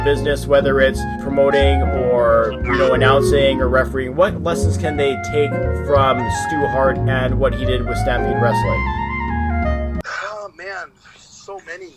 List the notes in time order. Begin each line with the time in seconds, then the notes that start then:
Already playing: A1
0.14 G#3 A#3 C4 C#4 F4
0.25 A#1 A#2 G#3 A#3 F4
0.60 C2 G#3 A#3 C4 C#4 F4
0.93 C#2 G#5
1.14 C5, muted upright bass stroke
1.26 F2
1.31 F5
1.49 G#5, muted upright bass stroke
1.59 D#2 F#3 C#4 D#4
1.63 F#5
1.82 F#3 A#3 C#4 D#4 F4 F5
1.93 C2 D#5
2.18 C#5
2.27 C#2 C5
2.54 D#4
2.60 C2
2.66 F#4
2.85 A#4
2.90 A#1 A#2 G#3 A#3 F4
2.95 G#3 C4 C#4 F4
2.99 G#4
3.19 F#4
3.27 C2
3.31 F4
3.51 D#4
3.60 C#2 F4
3.94 D#2
4.27 F2
4.49 G#3 A#3 C4 C#4 F4, muted upright bass stroke
4.62 F#2
4.84 F#5
4.95 G#2 F5
5.28 A#2
5.51 F#3 A#3 C#4 D#4 F4 C5
5.62 D#2 C#3 F#3 A#3 D#4 A#4
5.87 C#5
5.95 G#2
6.01 F5
6.17 A#5, muted upright bass stroke
6.27 F#2
6.35 G#5
6.61 C#2
6.84 F#3 A#3 C#4 D#4 F4
6.95 A#1
7.28 G#1
7.52 D5
7.61 F#1
7.66 D#5
7.87 F5
7.95 G#1 F#5
8.17 G#3 A#3 C4 C#4 F4 G5
8.27 A#1 A#2 G#3 F4
8.33 G#5
8.51 A#5
8.62 C2 C6
8.87 A5
8.95 C#2 A#5
9.09 C6
9.20 A#5
9.28 D#2 G#5
9.50 F5
9.62 C#2 D#5
9.95 F2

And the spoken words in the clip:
business, whether it's promoting or you know announcing or refereeing, what lessons can they take from Stu Hart and what he did with Stampede Wrestling? Oh man, so many.